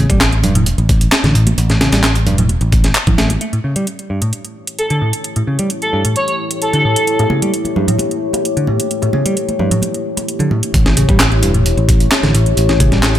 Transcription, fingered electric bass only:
0, 0, Header, 1, 2, 480
1, 0, Start_track
1, 0, Tempo, 458015
1, 1656, Time_signature, 4, 2, 24, 8
1, 13815, End_track
2, 0, Start_track
2, 0, Title_t, "Fingered electric bass"
2, 0, Program_c, 0, 33
2, 101, Note_on_c, 0, 33, 105
2, 456, Note_off_c, 0, 33, 0
2, 456, Note_on_c, 0, 28, 102
2, 763, Note_off_c, 0, 28, 0
2, 819, Note_on_c, 0, 33, 99
2, 1123, Note_off_c, 0, 33, 0
2, 1297, Note_on_c, 0, 33, 99
2, 1602, Note_off_c, 0, 33, 0
2, 1654, Note_on_c, 0, 33, 98
2, 1962, Note_off_c, 0, 33, 0
2, 2016, Note_on_c, 0, 33, 107
2, 2375, Note_off_c, 0, 33, 0
2, 2375, Note_on_c, 0, 28, 101
2, 2683, Note_off_c, 0, 28, 0
2, 2735, Note_on_c, 0, 33, 100
2, 3041, Note_off_c, 0, 33, 0
2, 3219, Note_on_c, 0, 33, 99
2, 3523, Note_off_c, 0, 33, 0
2, 11257, Note_on_c, 0, 33, 97
2, 11564, Note_off_c, 0, 33, 0
2, 11619, Note_on_c, 0, 33, 111
2, 11974, Note_off_c, 0, 33, 0
2, 11974, Note_on_c, 0, 28, 103
2, 12282, Note_off_c, 0, 28, 0
2, 12337, Note_on_c, 0, 33, 100
2, 12642, Note_off_c, 0, 33, 0
2, 12819, Note_on_c, 0, 33, 102
2, 13123, Note_off_c, 0, 33, 0
2, 13176, Note_on_c, 0, 33, 99
2, 13483, Note_off_c, 0, 33, 0
2, 13540, Note_on_c, 0, 33, 108
2, 13815, Note_off_c, 0, 33, 0
2, 13815, End_track
0, 0, End_of_file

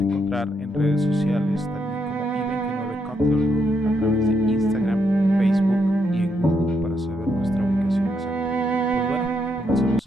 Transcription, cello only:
0, 0, Header, 1, 2, 480
1, 0, Start_track
1, 0, Tempo, 819672
1, 1868, Tempo, 810811
1, 1869, Time_signature, 4, 2, 24, 8
1, 5895, End_track
2, 0, Start_track
2, 0, Title_t, "Cello"
2, 0, Program_c, 0, 42
2, 429, Note_on_c, 0, 55, 47
2, 911, Note_on_c, 0, 59, 60
2, 919, Note_off_c, 0, 55, 0
2, 1861, Note_off_c, 0, 59, 0
2, 1865, Note_on_c, 0, 57, 63
2, 2827, Note_on_c, 0, 55, 66
2, 2836, Note_off_c, 0, 57, 0
2, 3553, Note_on_c, 0, 53, 54
2, 3562, Note_off_c, 0, 55, 0
2, 3795, Note_off_c, 0, 53, 0
2, 4272, Note_on_c, 0, 55, 57
2, 4750, Note_on_c, 0, 59, 77
2, 4759, Note_off_c, 0, 55, 0
2, 5707, Note_off_c, 0, 59, 0
2, 5709, Note_on_c, 0, 57, 76
2, 5895, Note_off_c, 0, 57, 0
2, 5895, End_track
0, 0, End_of_file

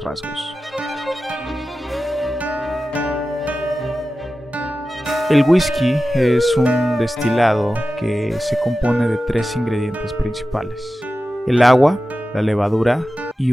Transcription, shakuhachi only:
0, 0, Header, 1, 2, 480
1, 0, Start_track
1, 0, Tempo, 1077199
1, 351, Time_signature, 2, 2, 24, 8
1, 1313, Tempo, 1060071
1, 3233, Tempo, 1096892
1, 4673, Tempo, 1073345
1, 5941, End_track
2, 0, Start_track
2, 0, Title_t, "Shakuhachi"
2, 0, Program_c, 0, 77
2, 0, Note_on_c, 0, 69, 97
2, 96, Note_off_c, 0, 69, 0
2, 844, Note_on_c, 0, 74, 96
2, 1092, Note_on_c, 0, 75, 94
2, 1099, Note_off_c, 0, 74, 0
2, 1325, Note_on_c, 0, 74, 89
2, 1332, Note_off_c, 0, 75, 0
2, 1583, Note_off_c, 0, 74, 0
2, 1583, Note_on_c, 0, 75, 89
2, 1637, Note_off_c, 0, 75, 0
2, 1637, Note_on_c, 0, 74, 89
2, 2034, Note_off_c, 0, 74, 0
2, 2271, Note_on_c, 0, 75, 113
2, 2517, Note_on_c, 0, 74, 122
2, 2524, Note_off_c, 0, 75, 0
2, 2838, Note_off_c, 0, 74, 0
2, 2838, Note_on_c, 0, 70, 122
2, 2993, Note_on_c, 0, 75, 103
2, 3000, Note_off_c, 0, 70, 0
2, 3133, Note_off_c, 0, 75, 0
2, 3133, Note_on_c, 0, 74, 103
2, 3235, Note_off_c, 0, 74, 0
2, 3237, Note_on_c, 0, 74, 81
2, 3695, Note_off_c, 0, 74, 0
2, 3716, Note_on_c, 0, 74, 97
2, 3954, Note_on_c, 0, 70, 82
2, 3960, Note_off_c, 0, 74, 0
2, 4198, Note_on_c, 0, 69, 67
2, 4204, Note_off_c, 0, 70, 0
2, 4675, Note_off_c, 0, 69, 0
2, 4686, Note_on_c, 0, 69, 64
2, 4916, Note_on_c, 0, 67, 67
2, 4923, Note_off_c, 0, 69, 0
2, 5159, Note_on_c, 0, 69, 63
2, 5166, Note_off_c, 0, 67, 0
2, 5521, Note_off_c, 0, 69, 0
2, 5644, Note_on_c, 0, 69, 68
2, 5876, Note_on_c, 0, 70, 72
2, 5883, Note_off_c, 0, 69, 0
2, 5941, Note_off_c, 0, 70, 0
2, 5941, End_track
0, 0, End_of_file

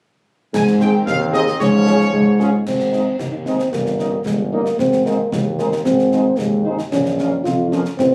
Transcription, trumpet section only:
0, 0, Header, 1, 2, 480
1, 0, Start_track
1, 0, Key_signature, -4, "major"
1, 0, Tempo, 531444
1, 490, Time_signature, 2, 2, 24, 8
1, 7357, End_track
2, 0, Start_track
2, 0, Title_t, "Trumpet section"
2, 0, Program_c, 0, 61
2, 482, Note_on_c, 0, 80, 98
2, 592, Note_off_c, 0, 80, 0
2, 722, Note_on_c, 0, 79, 92
2, 832, Note_off_c, 0, 79, 0
2, 956, Note_on_c, 0, 77, 115
2, 1067, Note_off_c, 0, 77, 0
2, 1197, Note_on_c, 0, 75, 104
2, 1426, Note_off_c, 0, 75, 0
2, 1434, Note_on_c, 0, 73, 119
2, 2365, Note_off_c, 0, 73, 0
2, 2645, Note_on_c, 0, 75, 45
2, 2732, Note_off_c, 0, 75, 0
2, 3128, Note_on_c, 0, 75, 44
2, 3214, Note_off_c, 0, 75, 0
2, 3605, Note_on_c, 0, 75, 50
2, 3692, Note_off_c, 0, 75, 0
2, 4079, Note_on_c, 0, 75, 46
2, 4167, Note_off_c, 0, 75, 0
2, 4566, Note_on_c, 0, 72, 47
2, 4653, Note_off_c, 0, 72, 0
2, 5045, Note_on_c, 0, 72, 40
2, 5132, Note_off_c, 0, 72, 0
2, 5533, Note_on_c, 0, 72, 51
2, 5619, Note_off_c, 0, 72, 0
2, 6005, Note_on_c, 0, 72, 46
2, 6093, Note_off_c, 0, 72, 0
2, 6495, Note_on_c, 0, 77, 52
2, 6580, Note_off_c, 0, 77, 0
2, 6971, Note_on_c, 0, 77, 50
2, 7057, Note_off_c, 0, 77, 0
2, 7357, End_track
0, 0, End_of_file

